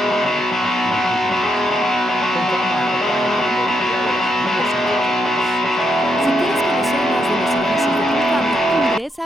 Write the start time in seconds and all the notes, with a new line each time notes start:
0.11 B2 G#3
0.25 B2 F#3
0.52 B2 F#3
0.65 B2 F#3
0.91 B2 F#3
1.04 B2 F#3
1.31 B2 F#3
1.43 B2 G#3
1.70 B2 G#3
1.83 B2 F#3
2.09 B2 F#3
2.22 B2 F#3
2.48 B2 F#3
2.62 B2 F#3
2.87 B2 F#3
3.01 B2 G#3
3.27 B2 G#3
3.40 B2 F#3
3.67 B2 F#3
3.80 B2 F#3
4.06 B2 F#3
4.20 B2 F#3
4.46 B2 F#3
4.60 B2 G#3
4.86 B2 G#3
4.99 B2 F#3
5.25 B2 F#3
5.37 B2 F#3
5.65 B2 F#3
5.77 E2 B2
6.03 E2 B2
6.17 E2 C#3
6.43 E2 C#3
6.56 E2 B2
6.83 E2 B2
6.96 E2 B2
7.22 E2 B2
7.36 E2 B2
7.62 E2 B2
7.74 E2 C#3
8.00 E2 C#3
8.14 E2 B2
8.41 E2 B2
8.54 E2 B2
8.80 E2 B2
8.94 B2 F#3